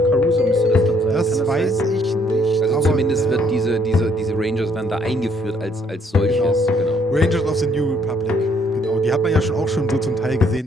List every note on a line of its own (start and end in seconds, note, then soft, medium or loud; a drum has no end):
0.00 5.97 A2 soft
0.00 0.41 B4 medium
0.23 frame drum soft
0.38 0.48 C5 medium
0.47 0.57 B4 medium
0.56 0.66 A4 medium
0.66 0.75 B4 medium
0.73 1.76 A4 medium
0.73 frame drum medium
1.78 2.34 G4 medium
1.78 frame drum soft
2.30 5.55 A4 medium
2.85 frame drum medium
3.39 frame drum medium
3.94 frame drum medium
5.05 frame drum medium
6.14 10.57 A2 soft
6.14 7.15 B4 medium
6.14 frame drum medium
6.68 frame drum medium
7.16 7.23 B4 medium
7.22 8.33 A4 medium
7.22 frame drum medium
8.29 8.79 G4 medium
8.29 frame drum medium
8.84 10.57 A4 medium
9.35 frame drum medium
9.89 frame drum medium
10.41 frame drum medium